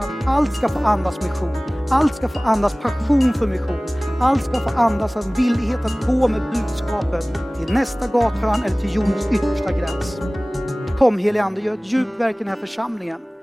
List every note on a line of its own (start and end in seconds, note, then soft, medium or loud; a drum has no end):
0.00 0.63 D#3 medium
0.00 0.64 G#3 medium
0.00 0.73 G#3 medium
0.00 1.15 B3 medium
0.00 0.67 C#4 medium
0.00 0.34 D#4 medium
0.00 0.69 F#4 medium
0.00 3.04 G#4 medium
0.00 0.70 B4 loud
0.00 open hi-hat soft
0.00 shaker medium
0.21 0.60 B1 loud
0.21 kick loud
0.21 frame drum medium
0.21 shaker soft
0.34 1.54 D#4 medium
0.54 open hi-hat medium
0.54 claves medium
0.54 shaker medium
0.66 1.10 C#2 loud
0.66 1.64 D#3 medium
0.66 1.64 G#3 medium
0.66 2.01 C#4 medium
0.66 1.64 C#4 medium
0.66 1.65 F#4 medium
0.66 kick loud
0.66 open hi-hat soft
0.66 shaker medium
0.70 1.66 B4 medium
0.88 shaker soft
1.21 1.60 C#2 medium
1.21 3.67 G#3 medium
1.21 open hi-hat soft
1.21 shaker medium
1.35 open hi-hat soft
1.35 shaker medium
1.54 2.87 D#4 medium
1.54 shaker soft
1.66 2.10 C#2 loud
1.66 3.30 D#3 medium
1.66 3.31 G#3 medium
1.66 3.31 C#4 medium
1.66 3.32 F#4 medium
1.66 kick loud
1.70 3.32 B4 medium
1.87 open hi-hat soft
1.87 shaker medium
2.01 4.54 C#4 medium
2.01 kick loud
2.01 cross-stick medium
2.01 open hi-hat soft
2.01 shaker medium
2.20 2.30 C#2 medium
2.20 shaker soft
2.34 6.49 B3 medium
2.34 kick medium
2.34 claves medium
2.54 2.74 G#1 medium
2.54 open hi-hat medium
2.54 shaker medium
2.68 open hi-hat soft
2.68 shaker soft
2.87 3.27 C#2 medium
2.87 3.27 D#4 loud
2.87 frame drum medium
2.87 shaker soft
3.21 5.68 E4 medium
3.21 open hi-hat soft
3.21 claves medium
3.21 shaker medium
3.34 3.77 C#2 loud
3.34 4.31 G#3 medium
3.34 4.31 C#4 medium
3.34 4.32 F#4 medium
3.34 4.32 B4 medium
3.34 kick loud
3.34 open hi-hat soft
3.34 shaker soft
3.54 shaker soft
3.68 6.06 G#3 loud
3.88 4.27 C#2 medium
3.88 open hi-hat soft
3.88 shaker medium
4.01 5.34 G#4 loud
4.01 open hi-hat soft
4.01 shaker soft
4.21 shaker soft
4.32 4.77 C#2 loud
4.32 5.97 D#3 medium
4.32 5.97 G#3 medium
4.32 5.98 C#4 medium
4.32 5.98 F#4 medium
4.32 kick loud
4.32 frame drum medium
4.37 5.99 B4 loud
4.54 4.87 C#4 medium
4.54 open hi-hat medium
4.54 claves medium
4.54 shaker medium
4.68 cross-stick medium
4.68 open hi-hat soft
4.68 frame drum medium
4.68 shaker medium
4.88 4.97 C#2 medium
4.88 6.02 C#4 medium
4.88 shaker soft
5.02 kick medium
5.21 5.41 G#1 loud
5.21 open hi-hat medium
5.21 shaker medium
5.35 8.38 G#4 medium
5.35 open hi-hat soft
5.35 shaker soft
5.54 5.94 C#2 loud
5.54 kick loud
5.54 frame drum medium
5.54 shaker soft
5.69 6.94 E4 medium
5.88 open hi-hat medium
5.88 claves medium
5.88 shaker medium
5.99 6.44 B1 loud
5.99 6.97 D#3 medium
5.99 6.98 G#3 medium
5.99 6.98 C#4 medium
5.99 7.34 C#4 medium
5.99 6.99 F#4 medium
5.99 kick loud
5.99 open hi-hat soft
5.99 shaker medium
6.03 6.99 B4 medium
6.21 shaker soft
6.55 6.94 B1 medium
6.55 8.99 G#3 medium
6.55 open hi-hat medium
6.55 shaker medium
6.68 open hi-hat soft
6.68 shaker medium
6.88 8.20 D#4 loud
6.88 shaker soft
6.99 7.44 B1 loud
6.99 8.64 D#3 medium
6.99 8.64 G#3 medium
6.99 8.65 C#4 medium
6.99 8.65 F#4 medium
6.99 kick loud
7.04 8.66 B4 loud
7.21 open hi-hat medium
7.21 shaker medium
7.35 9.87 C#4 medium
7.35 kick loud
7.35 cross-stick medium
7.35 open hi-hat soft
7.35 shaker medium
7.54 7.63 B1 medium
7.54 shaker soft
7.68 11.02 B3 medium
7.68 kick medium
7.68 claves medium
7.87 8.07 F#1 loud
7.87 open hi-hat soft
7.87 shaker medium
8.02 open hi-hat soft
8.02 shaker medium
8.20 8.60 B1 loud
8.20 8.53 D#4 loud
8.20 frame drum medium
8.20 shaker soft
8.53 11.02 D#4 medium
8.53 open hi-hat soft
8.53 claves medium
8.53 shaker medium
8.66 9.10 B1 loud
8.66 9.64 D#3 medium
8.66 9.64 G#3 medium
8.66 9.65 C#4 medium
8.66 9.65 F#4 medium
8.66 9.66 B4 medium
8.66 kick loud
8.66 open hi-hat soft
8.66 shaker medium
8.88 shaker soft
9.01 11.00 G#3 loud
9.21 9.60 B1 medium
9.21 open hi-hat medium
9.21 shaker medium
9.34 10.68 G#4 loud
9.34 open hi-hat soft
9.34 shaker medium
9.54 shaker soft
9.66 10.10 B1 loud
9.66 11.02 D#3 medium
9.66 11.02 G#3 medium
9.66 11.02 C#4 medium
9.66 11.02 F#4 medium
9.66 11.02 B4 loud
9.66 kick loud
9.66 frame drum medium
9.87 10.20 C#4 medium
9.87 open hi-hat medium
9.87 claves medium
9.87 shaker medium
10.01 cross-stick medium
10.01 open hi-hat soft
10.01 high tom medium
10.01 frame drum medium
10.01 shaker medium
10.21 10.30 B1 medium
10.21 10.54 C#4 medium
10.21 high tom medium
10.21 shaker soft
10.34 11.02 F#4 medium
10.34 kick medium
10.54 10.63 F#1 loud
10.54 10.87 C#4 medium
10.54 open hi-hat medium
10.54 mid tom medium
10.54 shaker medium
10.68 11.02 G#4 medium
10.68 open hi-hat soft
10.68 mid tom medium
10.68 shaker medium
10.87 11.02 F#1 loud
10.87 11.02 C#4 medium
10.87 kick loud
10.87 frame drum medium
10.87 shaker soft